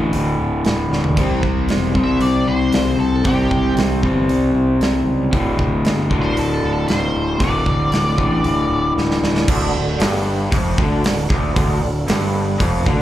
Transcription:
Already playing: fingered electric bass A1, overdriven electric guitar D2 A2 D3
0.13 fingered electric bass D1, open hi-hat
0.40 fingered electric bass D1
0.65 fingered electric bass D1, snare, open hi-hat
0.90 fingered electric bass D1, snare
1.04 floor tom
1.16 fingered electric bass C2, overdriven electric guitar C3 G3 C4, kick, open hi-hat, crash
1.43 fingered electric bass C2, kick
1.69 fingered electric bass E1, snare, open hi-hat
1.94 fingered electric bass C2, overdriven electric guitar C3 G3 C4, kick
2.04 lead electric guitar E5
2.21 fingered electric bass C2, lead electric guitar D5, open hi-hat
2.47 fingered electric bass C2, lead electric guitar C5
2.72 fingered electric bass C2, snare, open hi-hat
2.99 fingered electric bass C2, lead electric guitar A4
3.24 fingered electric bass C2, overdriven electric guitar C3 G3 C4, lead electric guitar G4, kick, open hi-hat
3.51 fingered electric bass C2, kick
3.77 fingered electric bass C2, snare, open hi-hat
4.03 fingered electric bass G1, overdriven electric guitar C3 G3 C4, kick
4.29 fingered electric bass C2, open hi-hat
4.54 fingered electric bass C2
4.81 fingered electric bass C2, snare, open hi-hat
5.06 fingered electric bass C#2
5.31 fingered electric bass D1, overdriven electric guitar D2 A2 D3, kick, open hi-hat
5.59 fingered electric bass D1, kick
5.85 fingered electric bass G1, snare, open hi-hat
6.10 fingered electric bass D1, overdriven electric guitar D2 A2 D3, kick
6.22 lead electric guitar C5
6.37 fingered electric bass D1, lead electric guitar A4, open hi-hat
6.63 fingered electric bass D1
6.73 lead electric guitar A4
6.88 fingered electric bass D1, lead electric guitar C5, snare, open hi-hat
7.14 fingered electric bass D1
7.39 fingered electric bass D1, overdriven electric guitar D2 A2 D3, lead electric guitar D5, kick, open hi-hat
7.66 fingered electric bass D1, kick
7.91 fingered electric bass D1, snare, open hi-hat
8.17 fingered electric bass A1, overdriven electric guitar D2 A2 D3, kick
8.43 fingered electric bass D1, open hi-hat
8.70 fingered electric bass D1
8.96 fingered electric bass D1, snare
9.11 snare
9.23 fingered electric bass D1, snare
9.37 snare
9.48 fingered electric bass D1, overdriven electric guitar D2, tonewheel organ D4 F#4 A4, kick, crash
9.73 fingered electric bass D1, overdriven electric guitar D2
9.99 fingered electric bass G1, overdriven electric guitar G2, snare, open hi-hat
10.51 fingered electric bass F1, overdriven electric guitar F2, kick, open hi-hat
10.78 fingered electric bass D2, overdriven electric guitar D3, tonewheel organ D4 F#4 A4, kick
11.04 fingered electric bass D1, overdriven electric guitar D2, snare, open hi-hat
11.30 fingered electric bass D1, overdriven electric guitar D2, kick
11.56 fingered electric bass D1, overdriven electric guitar D2, tonewheel organ D4 F#4 A4, kick, open hi-hat
11.82 fingered electric bass D1, overdriven electric guitar D2
12.08 fingered electric bass G1, overdriven electric guitar G2, snare, open hi-hat
12.59 fingered electric bass F1, overdriven electric guitar F2, kick, open hi-hat
12.86 fingered electric bass D2, overdriven electric guitar D3, tonewheel organ D4 F#4 A4, kick

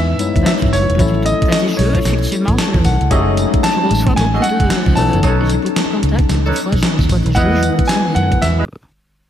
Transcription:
Already playing: fingered electric bass E2, tine electric piano G#3 B3 D#4 E4 B4, grand piano E5
0.19 tine electric piano G3 B3 D#4 E4 C#5, closed hi-hat, tambourine
0.26 tine electric piano G#3
0.36 fingered electric bass D#2, kick, closed hi-hat
0.46 grand piano E5, snare, closed hi-hat, tambourine
0.62 fingered electric bass G#2, kick
0.73 fingered electric bass F#1, grand piano C#5, open hi-hat, tambourine
0.90 fingered electric bass E1, closed hi-hat
0.98 fingered electric bass A1, tine electric piano F#3 A3 C#4 E4 A4, kick, closed hi-hat, tambourine
1.26 grand piano D#5, closed hi-hat, tambourine
1.42 kick, closed hi-hat
1.51 grand piano D#5, snare, closed hi-hat, tambourine
1.77 fingered electric bass B1, grand piano C#5, open hi-hat
1.95 kick, closed hi-hat
2.05 fingered electric bass B1, snare, closed hi-hat, tambourine
2.32 closed hi-hat, tambourine
2.48 fingered electric bass A1, kick, closed hi-hat
2.59 tine electric piano A5, snare, closed hi-hat, tambourine
2.74 fingered electric bass E2, kick
2.84 fingered electric bass B1, tine electric piano F#5, kick, open hi-hat, tambourine
3.01 fingered electric bass C#2, closed hi-hat
3.11 fingered electric bass F#1, tine electric piano F#3 A3 C#4 D#4 G4, horn section F#4 G#4 A4 D#5, kick, closed hi-hat, tambourine
3.20 tine electric piano G#3
3.37 closed hi-hat, tambourine
3.54 kick, closed hi-hat
3.63 grand piano A5, snare, closed hi-hat, tambourine
3.91 fingered electric bass A1, closed hi-hat
4.07 kick, closed hi-hat
4.16 fingered electric bass A1, grand piano G#5, snare, closed hi-hat, tambourine
4.33 horn section F#4 G#4 A4 D#5
4.42 grand piano F#5, closed hi-hat, tambourine
4.60 fingered electric bass F#1, kick, closed hi-hat
4.70 snare, closed hi-hat, tambourine
4.86 fingered electric bass C#2, kick
4.95 fingered electric bass B1, tine electric piano F#3 B3 C#4 D#4 A4, grand piano A5, open hi-hat, tambourine
5.13 fingered electric bass F#1, closed hi-hat
5.23 fingered electric bass B1, horn section D#4 A4 B4 C#5, kick, closed hi-hat, tambourine
5.50 closed hi-hat, tambourine
5.66 closed hi-hat
5.76 snare, closed hi-hat, tambourine
6.03 fingered electric bass C#2, closed hi-hat
6.19 kick, closed hi-hat
6.29 fingered electric bass C#2, snare, closed hi-hat, tambourine
6.45 horn section D#4 A4 B4 C#5
6.56 closed hi-hat, tambourine
6.73 fingered electric bass B1, kick, closed hi-hat
6.83 snare, closed hi-hat, tambourine
6.99 fingered electric bass D#2, kick
7.09 fingered electric bass A1, kick, open hi-hat, tambourine
7.26 fingered electric bass B1, closed hi-hat
7.35 fingered electric bass E2, tine electric piano G#3 B3 E4 B4, horn section E4 G#4 B4 D#5, grand piano F#5, kick, closed hi-hat, tambourine
7.63 closed hi-hat, tambourine
7.79 kick, closed hi-hat
7.88 grand piano G#5, snare, closed hi-hat, tambourine
8.15 fingered electric bass F#2, grand piano F#5, closed hi-hat
8.32 kick, closed hi-hat
8.42 fingered electric bass E2, grand piano E5, snare, closed hi-hat, tambourine
8.58 horn section E4 G#4 B4 D#5

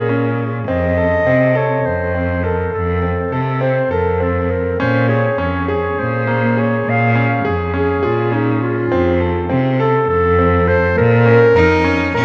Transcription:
Already playing: cello A#2, clarinet A#4
0.09 grand piano C#4
0.68 cello F2, grand piano C4, clarinet D#5
0.97 grand piano A4
1.26 cello C3, grand piano C4
1.55 grand piano A4, clarinet C#5
1.85 cello F2, clarinet C5
2.15 grand piano C4
2.44 grand piano A4, clarinet A#4
2.73 cello F2, clarinet A4
3.03 grand piano C4
3.32 cello C3, grand piano A4
3.61 grand piano C4, clarinet C5
3.91 cello F2, grand piano A4, clarinet A#4
4.20 grand piano C4, clarinet A4
4.50 clarinet A#4
4.80 cello A#2, grand piano C#4, clarinet C5
5.09 grand piano G#4, clarinet C#5
5.38 cello F2, grand piano C#4, clarinet C#5
5.68 grand piano G#4
5.98 cello A#2, clarinet C5
6.27 grand piano A#3
6.57 grand piano G#4, clarinet C#5
6.86 cello A#2, clarinet F5
7.15 grand piano C#4
7.45 cello F2, grand piano G#4
7.74 grand piano C#4, clarinet G#4
8.03 cello A#2, clarinet F4, grand piano G#4
8.32 grand piano C#4, clarinet D#4
8.63 clarinet F4
8.91 cello F2, grand piano C4
9.20 grand piano A4
9.49 cello C3, grand piano C4
9.79 grand piano A4, clarinet A4
10.09 cello F2, clarinet A4
10.39 grand piano C4
10.67 grand piano A4, clarinet C5
10.96 cello A#2, clarinet A#4
11.26 grand piano C#4
11.55 cello F2 D#4, grand piano A#4
11.84 grand piano C#4
12.14 cello A#2 C#4, grand piano A#4

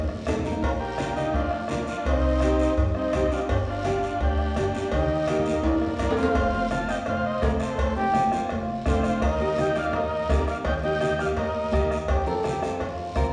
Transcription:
Already playing: upright bass A#1
0.04 low conga
0.09 bombo rim
0.16 low conga
0.27 upright bass C2, nylon-string guitar A#3 D#4 A4, bombo rim, cowbell, low conga, low timbale, short guiro
0.39 low conga
0.45 nylon-string guitar A#3 D#4 A#4, short guiro
0.51 low conga
0.62 upright bass A#1, transistor combo organ F4 A#4, bombo low, cowbell, long guiro
0.80 transistor combo organ G4 A#4
0.98 nylon-string guitar A#3 D4 F4, bombo rim, cowbell, high conga, short guiro
1.16 transistor combo organ D#4 G4, high conga, short guiro
1.33 upright bass F2, transistor combo organ D4 F4, bombo low, cowbell, low conga, long guiro
1.51 transistor combo organ D4 F4, bombo rim
1.68 upright bass A#1, transistor combo organ A#3 D4, nylon-string guitar A#3 D4 F4, bombo rim, cowbell, high conga, short guiro
1.87 nylon-string guitar A#3 D4 F4, transistor combo organ D4 F4, short guiro
2.05 upright bass C2, transistor combo organ C4 D#4, bombo low, cowbell, long guiro
2.40 nylon-string guitar C4 D#4 G4, bombo rim, cowbell, high conga, short guiro
2.59 short guiro
2.77 upright bass G2, bombo low, cowbell, low conga, long guiro
2.95 transistor combo organ C4 D#4, bombo rim
3.13 upright bass C2, nylon-string guitar C4 D#4 G4, bombo rim, cowbell, high conga, low conga, short guiro
3.32 nylon-string guitar C4 D#4 G4, transistor combo organ D4 F4, short guiro
3.49 upright bass G1, transistor combo organ D4 G4, bombo low, cowbell, long guiro
3.67 transistor combo organ D4 F4
3.85 nylon-string guitar A#3 D4 G4, transistor combo organ D4 F4, bombo rim, cowbell, high conga, short guiro
4.03 short guiro
4.20 upright bass D2, transistor combo organ D4 G4, bombo low, cowbell, low conga, long guiro
4.38 bombo rim
4.56 upright bass G1, nylon-string guitar A#3 D4 G4, transistor combo organ D4 G4, bombo rim, cowbell, high conga, short guiro
4.75 nylon-string guitar A#3 D4 G4, short guiro
4.91 upright bass D#2, transistor combo organ D#4 G4, bombo low, cowbell, high conga, long guiro
5.03 high conga
5.27 transistor combo organ A#3 D#4, nylon-string guitar A#3 D#4 G4, bombo rim, cowbell, high conga, short guiro
5.39 low conga
5.46 short guiro
5.51 low conga
5.63 upright bass A#1, transistor combo organ A#3 D4, bombo low, cowbell, high timbale, long guiro
5.82 bombo rim
5.87 low conga
5.99 upright bass A#1, nylon-string guitar A#3 D4 F4, transistor combo organ A#4 D5, bombo low, bombo rim, cowbell, low conga, short guiro
6.11 low conga, low timbale
6.17 nylon-string guitar A#3 D4 F4, transistor combo organ C5 F5, short guiro
6.23 low conga, low timbale
6.35 upright bass F1, bombo low, bombo rim, cowbell, high conga, long guiro
6.53 nylon-string guitar A#3 C4 F4
6.71 nylon-string guitar A#3 C4 F4, transistor combo organ F5 A5, bombo rim, high conga, short guiro
6.88 nylon-string guitar A#3 C4 F4, transistor combo organ D#5 G5, bombo rim, short guiro
7.06 upright bass F1, transistor combo organ C5 F5, bombo rim, cowbell, high conga, low conga, long guiro
7.26 transistor combo organ C5 D#5
7.42 upright bass F1, nylon-string guitar A#3 C4 F4, transistor combo organ A#4 D5, bombo low, bombo rim, high conga, low timbale, short guiro
7.60 transistor combo organ A4 C5, bombo rim, short guiro
7.78 upright bass F1, bombo low, bombo rim, cowbell, high conga, long guiro
7.96 nylon-string guitar A#3 C4 D#4, trombone G4
8.14 nylon-string guitar A#3 C4 F4, bombo rim, high conga, short guiro
8.32 nylon-string guitar A#3 C4 F4, trombone F4, bombo rim, short guiro
8.49 upright bass F1, trombone F4, bombo rim, cowbell, high conga, low conga, long guiro
8.86 upright bass F1, nylon-string guitar A#3 C4 D4, transistor combo organ F4 C5, bombo low, bombo rim, high conga, low conga, low timbale, short guiro
9.03 bombo rim, short guiro
9.22 upright bass D#2, transistor combo organ A#4 D#5, bombo low, bombo rim, cowbell, long guiro
9.40 nylon-string guitar A#3 D#4 G4
9.57 nylon-string guitar A#3 D#4 G4, transistor combo organ D#5 G5, bombo rim, high conga, short guiro
9.76 nylon-string guitar A#3 D#4 F4, transistor combo organ D5 F5, bombo rim, short guiro
9.93 upright bass D#2, transistor combo organ A#4 D#5, bombo rim, cowbell, high conga, low conga, long guiro
10.29 upright bass D#2, nylon-string guitar A#3 D#4 G4, transistor combo organ A#4 D5, bombo low, bombo rim, high conga, low timbale, short guiro
10.47 transistor combo organ D5 F5, bombo rim, short guiro
10.65 upright bass D#2, transistor combo organ D#5 G5, bombo low, bombo rim, cowbell, high conga, low conga, long guiro
10.83 nylon-string guitar A#3 D#4 G4, transistor combo organ D#5 G5
11.01 nylon-string guitar A#3 D#4 G4, bombo rim, high conga, short guiro
11.19 nylon-string guitar A#3 D#4 G4, transistor combo organ D5 F5, bombo rim, short guiro
11.37 upright bass D#2, transistor combo organ A#4 D#5, bombo rim, cowbell, high conga, low conga, long guiro
11.71 upright bass D#2, nylon-string guitar A#3 D#4 G4, transistor combo organ A#4 D#5, bombo low, bombo rim, high conga, short guiro
11.91 bombo rim, short guiro
12.08 upright bass F2, trombone G4, bombo low, bombo rim, cowbell, high conga, long guiro
12.26 nylon-string guitar C4 F4 A#4, trombone A4
12.44 nylon-string guitar C4 F4 A#4, trombone G4, bombo rim, high conga, short guiro
12.62 nylon-string guitar C4 F4 A4, trombone F4, bombo rim, short guiro
12.80 upright bass F2, trombone F4, bombo rim, cowbell, high conga, low conga, long guiro
12.99 trombone F4
13.16 upright bass F2, nylon-string guitar C4 F4 A#4, bombo low, bombo rim, high conga, short guiro

